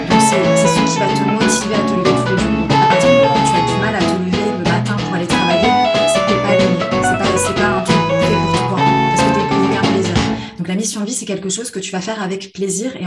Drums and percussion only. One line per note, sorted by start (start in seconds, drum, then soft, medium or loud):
0.10 kick soft
0.10 snare medium
0.10 hi-hat pedal medium
0.30 snare soft
0.43 brush sweep soft
0.43 kick soft
0.43 snare soft
0.76 kick soft
0.76 snare medium
0.76 hi-hat pedal medium
1.08 brush sweep medium
1.08 kick soft
1.08 snare soft
1.40 kick soft
1.40 snare medium
1.40 hi-hat pedal medium
1.60 snare soft
1.73 brush sweep medium
1.73 kick soft
1.73 snare soft
2.05 kick soft
2.05 snare medium
2.05 hi-hat pedal medium
2.25 snare soft
2.38 brush sweep medium
2.38 kick soft
2.38 snare soft
2.70 kick soft
2.70 snare medium
2.70 hi-hat pedal medium
2.81 snare soft
2.90 snare soft
2.92 snare soft
3.03 brush sweep medium
3.03 kick soft
3.03 snare soft
3.35 kick soft
3.35 snare medium
3.35 hi-hat pedal medium
3.55 snare soft
3.68 brush sweep medium
3.68 kick soft
3.68 snare soft
4.00 kick soft
4.00 snare medium
4.00 hi-hat pedal medium
4.33 brush sweep soft
4.33 kick soft
4.33 snare soft
4.65 kick soft
4.65 snare medium
4.65 hi-hat pedal medium
4.85 snare soft
4.98 brush sweep medium
4.98 kick soft
4.98 snare soft
5.30 kick soft
5.30 snare medium
5.30 hi-hat pedal medium
5.50 snare soft
5.62 brush sweep medium
5.62 kick soft
5.62 snare soft
5.94 kick soft
5.94 snare medium
5.94 hi-hat pedal medium
6.15 snare soft
6.27 brush sweep medium
6.27 kick soft
6.27 snare medium
6.59 kick soft
6.59 snare medium
6.59 hi-hat pedal medium
6.79 snare soft
6.91 brush sweep medium
6.91 kick soft
6.91 snare soft
7.24 kick soft
7.24 snare medium
7.24 hi-hat pedal medium
7.44 snare soft
7.56 brush sweep soft
7.56 kick soft
7.56 snare soft
7.89 kick soft
7.89 snare medium
7.89 hi-hat pedal medium
8.21 brush sweep medium
8.21 kick soft
8.21 snare soft
8.53 kick soft
8.53 snare medium
8.53 hi-hat pedal medium
8.86 brush sweep medium
8.86 kick soft
8.86 snare soft
9.18 kick soft
9.18 snare medium
9.18 hi-hat pedal medium
9.39 snare soft
9.51 brush sweep soft
9.51 kick soft
9.51 snare soft
9.62 snare soft
9.73 snare soft
9.83 kick soft
9.83 snare medium
9.83 hi-hat pedal medium
10.04 snare soft
10.15 kick medium
10.15 snare medium
10.15 crash medium